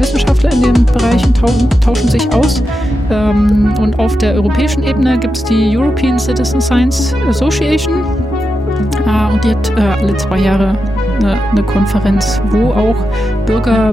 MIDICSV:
0, 0, Header, 1, 9, 480
1, 0, Start_track
1, 0, Key_signature, 4, "minor"
1, 0, Tempo, 480000
1, 752, Time_signature, 4, 2, 24, 8
1, 13899, End_track
2, 0, Start_track
2, 0, Title_t, "Ambient pad"
2, 0, Program_c, 0, 92
2, 0, Note_on_c, 0, 61, 81
2, 0, Note_on_c, 0, 68, 78
2, 0, Note_on_c, 0, 78, 80
2, 0, Note_on_c, 0, 80, 80
2, 789, Note_on_c, 0, 71, 76
2, 1079, Note_on_c, 0, 75, 81
2, 1385, Note_off_c, 0, 68, 0
2, 1479, Note_off_c, 0, 80, 0
2, 2673, Note_off_c, 0, 75, 0
2, 2674, Note_off_c, 0, 78, 0
2, 2897, Note_on_c, 0, 68, 66
2, 2954, Note_on_c, 0, 76, 81
2, 3048, Note_on_c, 0, 80, 74
2, 3699, Note_off_c, 0, 71, 0
2, 7239, Note_on_c, 0, 78, 77
2, 7385, Note_off_c, 0, 80, 0
2, 10353, Note_off_c, 0, 76, 0
2, 10395, Note_on_c, 0, 66, 74
2, 10730, Note_on_c, 0, 80, 78
2, 10773, Note_on_c, 0, 75, 84
2, 10960, Note_off_c, 0, 78, 0
2, 11495, Note_off_c, 0, 68, 0
2, 13899, Note_off_c, 0, 61, 0
2, 13899, Note_off_c, 0, 66, 0
2, 13899, Note_off_c, 0, 75, 0
2, 13899, Note_off_c, 0, 80, 0
2, 13899, End_track
3, 0, Start_track
3, 0, Title_t, "Analog polysynth"
3, 0, Program_c, 1, 90
3, 2671, Note_on_c, 1, 64, 94
3, 2816, Note_off_c, 1, 64, 0
3, 3274, Note_on_c, 1, 68, 92
3, 3487, Note_off_c, 1, 68, 0
3, 3631, Note_on_c, 1, 66, 87
3, 3845, Note_off_c, 1, 66, 0
3, 3993, Note_on_c, 1, 66, 90
3, 4277, Note_off_c, 1, 66, 0
3, 4472, Note_on_c, 1, 63, 96
3, 4686, Note_off_c, 1, 63, 0
3, 4830, Note_on_c, 1, 63, 88
3, 4975, Note_off_c, 1, 63, 0
3, 5071, Note_on_c, 1, 64, 90
3, 5285, Note_off_c, 1, 64, 0
3, 5433, Note_on_c, 1, 68, 91
3, 5646, Note_off_c, 1, 68, 0
3, 5791, Note_on_c, 1, 66, 90
3, 5936, Note_off_c, 1, 66, 0
3, 6032, Note_on_c, 1, 66, 87
3, 6176, Note_off_c, 1, 66, 0
3, 6270, Note_on_c, 1, 66, 87
3, 6416, Note_off_c, 1, 66, 0
3, 6512, Note_on_c, 1, 68, 95
3, 6656, Note_off_c, 1, 68, 0
3, 7113, Note_on_c, 1, 71, 92
3, 7327, Note_off_c, 1, 71, 0
3, 7473, Note_on_c, 1, 68, 92
3, 7686, Note_off_c, 1, 68, 0
3, 7834, Note_on_c, 1, 68, 90
3, 8118, Note_off_c, 1, 68, 0
3, 8313, Note_on_c, 1, 66, 92
3, 8527, Note_off_c, 1, 66, 0
3, 8672, Note_on_c, 1, 66, 87
3, 8816, Note_off_c, 1, 66, 0
3, 8910, Note_on_c, 1, 68, 93
3, 9124, Note_off_c, 1, 68, 0
3, 9272, Note_on_c, 1, 71, 92
3, 9486, Note_off_c, 1, 71, 0
3, 9630, Note_on_c, 1, 69, 88
3, 9776, Note_off_c, 1, 69, 0
3, 9872, Note_on_c, 1, 73, 85
3, 10016, Note_off_c, 1, 73, 0
3, 10113, Note_on_c, 1, 75, 83
3, 10257, Note_off_c, 1, 75, 0
3, 10354, Note_on_c, 1, 68, 96
3, 10497, Note_off_c, 1, 68, 0
3, 10957, Note_on_c, 1, 71, 92
3, 11168, Note_off_c, 1, 71, 0
3, 11314, Note_on_c, 1, 68, 92
3, 11527, Note_off_c, 1, 68, 0
3, 11677, Note_on_c, 1, 68, 93
3, 11959, Note_off_c, 1, 68, 0
3, 12154, Note_on_c, 1, 66, 93
3, 12367, Note_off_c, 1, 66, 0
3, 12512, Note_on_c, 1, 66, 86
3, 12656, Note_off_c, 1, 66, 0
3, 12751, Note_on_c, 1, 68, 91
3, 12965, Note_off_c, 1, 68, 0
3, 13113, Note_on_c, 1, 71, 93
3, 13327, Note_off_c, 1, 71, 0
3, 13470, Note_on_c, 1, 69, 88
3, 13615, Note_off_c, 1, 69, 0
3, 13710, Note_on_c, 1, 69, 86
3, 13855, Note_off_c, 1, 69, 0
3, 13899, End_track
4, 0, Start_track
4, 0, Title_t, "Analog synth pad"
4, 0, Program_c, 2, 89
4, 2670, Note_on_c, 2, 56, 77
4, 2670, Note_on_c, 2, 73, 86
4, 2671, Note_on_c, 2, 61, 69
4, 2671, Note_on_c, 2, 64, 70
4, 10312, Note_off_c, 2, 61, 0
4, 10312, Note_off_c, 2, 64, 0
4, 10350, Note_on_c, 2, 63, 73
4, 10350, Note_on_c, 2, 66, 70
4, 13899, Note_off_c, 2, 56, 0
4, 13899, Note_off_c, 2, 63, 0
4, 13899, Note_off_c, 2, 66, 0
4, 13899, Note_off_c, 2, 73, 0
4, 13899, End_track
5, 0, Start_track
5, 0, Title_t, "Synth arpeggio sound"
5, 0, Program_c, 3, 84
5, 31, Note_on_c, 3, 73, 97
5, 82, Note_off_c, 3, 73, 0
5, 154, Note_on_c, 3, 68, 75
5, 235, Note_off_c, 3, 68, 0
5, 272, Note_on_c, 3, 66, 96
5, 323, Note_off_c, 3, 66, 0
5, 512, Note_on_c, 3, 64, 76
5, 563, Note_off_c, 3, 64, 0
5, 635, Note_on_c, 3, 66, 98
5, 683, Note_off_c, 3, 66, 0
5, 752, Note_on_c, 3, 63, 78
5, 836, Note_off_c, 3, 63, 0
5, 874, Note_on_c, 3, 71, 78
5, 956, Note_off_c, 3, 71, 0
5, 991, Note_on_c, 3, 66, 101
5, 1042, Note_off_c, 3, 66, 0
5, 1113, Note_on_c, 3, 54, 109
5, 1195, Note_off_c, 3, 54, 0
5, 1231, Note_on_c, 3, 59, 100
5, 1282, Note_off_c, 3, 59, 0
5, 1471, Note_on_c, 3, 57, 77
5, 1522, Note_off_c, 3, 57, 0
5, 1951, Note_on_c, 3, 68, 76
5, 2036, Note_off_c, 3, 68, 0
5, 2191, Note_on_c, 3, 63, 84
5, 2308, Note_off_c, 3, 63, 0
5, 2314, Note_on_c, 3, 75, 78
5, 2396, Note_off_c, 3, 75, 0
5, 2431, Note_on_c, 3, 61, 101
5, 2516, Note_off_c, 3, 61, 0
5, 2554, Note_on_c, 3, 59, 76
5, 2603, Note_off_c, 3, 59, 0
5, 2911, Note_on_c, 3, 61, 98
5, 2962, Note_off_c, 3, 61, 0
5, 3150, Note_on_c, 3, 61, 96
5, 3202, Note_off_c, 3, 61, 0
5, 3273, Note_on_c, 3, 61, 72
5, 3386, Note_off_c, 3, 61, 0
5, 3391, Note_on_c, 3, 59, 74
5, 3442, Note_off_c, 3, 59, 0
5, 3513, Note_on_c, 3, 68, 97
5, 3595, Note_off_c, 3, 68, 0
5, 3631, Note_on_c, 3, 64, 79
5, 3716, Note_off_c, 3, 64, 0
5, 3754, Note_on_c, 3, 73, 71
5, 3835, Note_off_c, 3, 73, 0
5, 3872, Note_on_c, 3, 68, 96
5, 3923, Note_off_c, 3, 68, 0
5, 3994, Note_on_c, 3, 64, 73
5, 4075, Note_off_c, 3, 64, 0
5, 4110, Note_on_c, 3, 61, 95
5, 4162, Note_off_c, 3, 61, 0
5, 4350, Note_on_c, 3, 59, 74
5, 4402, Note_off_c, 3, 59, 0
5, 4473, Note_on_c, 3, 61, 96
5, 4522, Note_off_c, 3, 61, 0
5, 4591, Note_on_c, 3, 64, 82
5, 4676, Note_off_c, 3, 64, 0
5, 4714, Note_on_c, 3, 73, 74
5, 4795, Note_off_c, 3, 73, 0
5, 4830, Note_on_c, 3, 68, 93
5, 4882, Note_off_c, 3, 68, 0
5, 4954, Note_on_c, 3, 56, 100
5, 5035, Note_off_c, 3, 56, 0
5, 5071, Note_on_c, 3, 61, 96
5, 5122, Note_off_c, 3, 61, 0
5, 5311, Note_on_c, 3, 59, 70
5, 5362, Note_off_c, 3, 59, 0
5, 6031, Note_on_c, 3, 61, 94
5, 6082, Note_off_c, 3, 61, 0
5, 6271, Note_on_c, 3, 59, 76
5, 6323, Note_off_c, 3, 59, 0
5, 6750, Note_on_c, 3, 61, 98
5, 6802, Note_off_c, 3, 61, 0
5, 6991, Note_on_c, 3, 61, 96
5, 7042, Note_off_c, 3, 61, 0
5, 7113, Note_on_c, 3, 61, 73
5, 7226, Note_off_c, 3, 61, 0
5, 7231, Note_on_c, 3, 59, 74
5, 7282, Note_off_c, 3, 59, 0
5, 7354, Note_on_c, 3, 68, 95
5, 7435, Note_off_c, 3, 68, 0
5, 7471, Note_on_c, 3, 64, 80
5, 7556, Note_off_c, 3, 64, 0
5, 7594, Note_on_c, 3, 73, 72
5, 7675, Note_off_c, 3, 73, 0
5, 7712, Note_on_c, 3, 68, 97
5, 7763, Note_off_c, 3, 68, 0
5, 7834, Note_on_c, 3, 64, 74
5, 7915, Note_off_c, 3, 64, 0
5, 7951, Note_on_c, 3, 61, 92
5, 8002, Note_off_c, 3, 61, 0
5, 8192, Note_on_c, 3, 59, 72
5, 8243, Note_off_c, 3, 59, 0
5, 8313, Note_on_c, 3, 61, 90
5, 8363, Note_off_c, 3, 61, 0
5, 8431, Note_on_c, 3, 64, 76
5, 8516, Note_off_c, 3, 64, 0
5, 8554, Note_on_c, 3, 73, 72
5, 8635, Note_off_c, 3, 73, 0
5, 8671, Note_on_c, 3, 68, 96
5, 8722, Note_off_c, 3, 68, 0
5, 8793, Note_on_c, 3, 56, 101
5, 8875, Note_off_c, 3, 56, 0
5, 8911, Note_on_c, 3, 61, 96
5, 8962, Note_off_c, 3, 61, 0
5, 9152, Note_on_c, 3, 59, 73
5, 9203, Note_off_c, 3, 59, 0
5, 9872, Note_on_c, 3, 73, 79
5, 9957, Note_off_c, 3, 73, 0
5, 9995, Note_on_c, 3, 61, 93
5, 10076, Note_off_c, 3, 61, 0
5, 10112, Note_on_c, 3, 64, 99
5, 10163, Note_off_c, 3, 64, 0
5, 10235, Note_on_c, 3, 68, 73
5, 10347, Note_off_c, 3, 68, 0
5, 10592, Note_on_c, 3, 56, 100
5, 10643, Note_off_c, 3, 56, 0
5, 10831, Note_on_c, 3, 56, 95
5, 10882, Note_off_c, 3, 56, 0
5, 10954, Note_on_c, 3, 56, 72
5, 11066, Note_off_c, 3, 56, 0
5, 11072, Note_on_c, 3, 54, 74
5, 11123, Note_off_c, 3, 54, 0
5, 11194, Note_on_c, 3, 63, 95
5, 11275, Note_off_c, 3, 63, 0
5, 11312, Note_on_c, 3, 59, 81
5, 11396, Note_off_c, 3, 59, 0
5, 11435, Note_on_c, 3, 68, 73
5, 11516, Note_off_c, 3, 68, 0
5, 11552, Note_on_c, 3, 63, 95
5, 11603, Note_off_c, 3, 63, 0
5, 11674, Note_on_c, 3, 59, 72
5, 11756, Note_off_c, 3, 59, 0
5, 11792, Note_on_c, 3, 56, 96
5, 11843, Note_off_c, 3, 56, 0
5, 12032, Note_on_c, 3, 54, 73
5, 12083, Note_off_c, 3, 54, 0
5, 12154, Note_on_c, 3, 56, 99
5, 12203, Note_off_c, 3, 56, 0
5, 12272, Note_on_c, 3, 59, 78
5, 12357, Note_off_c, 3, 59, 0
5, 12395, Note_on_c, 3, 68, 76
5, 12476, Note_off_c, 3, 68, 0
5, 12512, Note_on_c, 3, 63, 100
5, 12563, Note_off_c, 3, 63, 0
5, 12635, Note_on_c, 3, 51, 100
5, 12716, Note_off_c, 3, 51, 0
5, 12752, Note_on_c, 3, 56, 97
5, 12803, Note_off_c, 3, 56, 0
5, 12992, Note_on_c, 3, 54, 76
5, 13043, Note_off_c, 3, 54, 0
5, 13713, Note_on_c, 3, 56, 99
5, 13763, Note_off_c, 3, 56, 0
5, 13899, End_track
6, 0, Start_track
6, 0, Title_t, "Synth drone"
6, 0, Program_c, 4, 95
6, 2672, Note_on_c, 4, 49, 73
6, 2672, Note_on_c, 4, 56, 73
6, 13899, Note_off_c, 4, 49, 0
6, 13899, Note_off_c, 4, 56, 0
6, 13899, End_track
7, 0, Start_track
7, 0, Title_t, "Detuned saw bass"
7, 0, Program_c, 5, 39
7, 31, Note_on_c, 5, 30, 94
7, 124, Note_off_c, 5, 30, 0
7, 155, Note_on_c, 5, 30, 91
7, 243, Note_off_c, 5, 30, 0
7, 395, Note_on_c, 5, 30, 83
7, 483, Note_off_c, 5, 30, 0
7, 512, Note_on_c, 5, 30, 95
7, 604, Note_off_c, 5, 30, 0
7, 634, Note_on_c, 5, 30, 89
7, 722, Note_off_c, 5, 30, 0
7, 873, Note_on_c, 5, 35, 86
7, 962, Note_off_c, 5, 35, 0
7, 992, Note_on_c, 5, 35, 101
7, 1084, Note_off_c, 5, 35, 0
7, 1114, Note_on_c, 5, 35, 93
7, 1203, Note_off_c, 5, 35, 0
7, 1353, Note_on_c, 5, 37, 89
7, 1442, Note_off_c, 5, 37, 0
7, 1472, Note_on_c, 5, 35, 99
7, 1564, Note_off_c, 5, 35, 0
7, 1595, Note_on_c, 5, 35, 86
7, 1683, Note_off_c, 5, 35, 0
7, 1834, Note_on_c, 5, 35, 89
7, 1922, Note_off_c, 5, 35, 0
7, 1951, Note_on_c, 5, 35, 97
7, 2044, Note_off_c, 5, 35, 0
7, 2075, Note_on_c, 5, 37, 88
7, 2163, Note_off_c, 5, 37, 0
7, 2314, Note_on_c, 5, 35, 84
7, 2402, Note_off_c, 5, 35, 0
7, 2431, Note_on_c, 5, 35, 99
7, 2524, Note_off_c, 5, 35, 0
7, 2555, Note_on_c, 5, 35, 89
7, 2643, Note_off_c, 5, 35, 0
7, 2672, Note_on_c, 5, 37, 82
7, 10329, Note_off_c, 5, 37, 0
7, 10352, Note_on_c, 5, 32, 80
7, 13899, Note_off_c, 5, 32, 0
7, 13899, End_track
8, 0, Start_track
8, 0, Title_t, "Impact"
8, 0, Program_c, 6, 103
8, 2673, Note_on_c, 6, 60, 66
8, 4592, Note_off_c, 6, 60, 0
8, 13899, End_track
9, 0, Start_track
9, 0, Title_t, "Drums"
9, 32, Note_on_c, 9, 46, 100
9, 132, Note_off_c, 9, 46, 0
9, 155, Note_on_c, 9, 42, 45
9, 255, Note_off_c, 9, 42, 0
9, 272, Note_on_c, 9, 36, 112
9, 273, Note_on_c, 9, 42, 71
9, 273, Note_on_c, 9, 45, 85
9, 372, Note_off_c, 9, 36, 0
9, 373, Note_off_c, 9, 42, 0
9, 373, Note_off_c, 9, 45, 0
9, 396, Note_on_c, 9, 42, 45
9, 496, Note_off_c, 9, 42, 0
9, 513, Note_on_c, 9, 46, 88
9, 613, Note_off_c, 9, 46, 0
9, 636, Note_on_c, 9, 42, 45
9, 736, Note_off_c, 9, 42, 0
9, 752, Note_on_c, 9, 36, 112
9, 753, Note_on_c, 9, 42, 82
9, 852, Note_off_c, 9, 36, 0
9, 853, Note_off_c, 9, 42, 0
9, 875, Note_on_c, 9, 42, 44
9, 875, Note_on_c, 9, 45, 92
9, 975, Note_off_c, 9, 42, 0
9, 975, Note_off_c, 9, 45, 0
9, 992, Note_on_c, 9, 46, 99
9, 1092, Note_off_c, 9, 46, 0
9, 1115, Note_on_c, 9, 42, 48
9, 1215, Note_off_c, 9, 42, 0
9, 1232, Note_on_c, 9, 36, 116
9, 1232, Note_on_c, 9, 42, 81
9, 1332, Note_off_c, 9, 36, 0
9, 1332, Note_off_c, 9, 42, 0
9, 1355, Note_on_c, 9, 42, 46
9, 1455, Note_off_c, 9, 42, 0
9, 1473, Note_on_c, 9, 45, 92
9, 1473, Note_on_c, 9, 46, 87
9, 1573, Note_off_c, 9, 45, 0
9, 1573, Note_off_c, 9, 46, 0
9, 1595, Note_on_c, 9, 42, 49
9, 1695, Note_off_c, 9, 42, 0
9, 1712, Note_on_c, 9, 36, 116
9, 1712, Note_on_c, 9, 42, 81
9, 1812, Note_off_c, 9, 36, 0
9, 1812, Note_off_c, 9, 42, 0
9, 1834, Note_on_c, 9, 42, 46
9, 1934, Note_off_c, 9, 42, 0
9, 1951, Note_on_c, 9, 46, 100
9, 2051, Note_off_c, 9, 46, 0
9, 2074, Note_on_c, 9, 42, 46
9, 2074, Note_on_c, 9, 45, 93
9, 2174, Note_off_c, 9, 42, 0
9, 2174, Note_off_c, 9, 45, 0
9, 2192, Note_on_c, 9, 42, 75
9, 2292, Note_off_c, 9, 42, 0
9, 2315, Note_on_c, 9, 42, 46
9, 2415, Note_off_c, 9, 42, 0
9, 2432, Note_on_c, 9, 46, 85
9, 2532, Note_off_c, 9, 46, 0
9, 2555, Note_on_c, 9, 42, 46
9, 2655, Note_off_c, 9, 42, 0
9, 13899, End_track
0, 0, End_of_file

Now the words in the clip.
Wissenschaftler Wissenschaftler in dem Bereich und tauschen sich aus. Ähm, und auf der europäischen Ebene gibt es die European Citizen Science Association. Äh, und die hat äh, alle zwei Jahre eine, eine, Konferenz, wo auch Bürger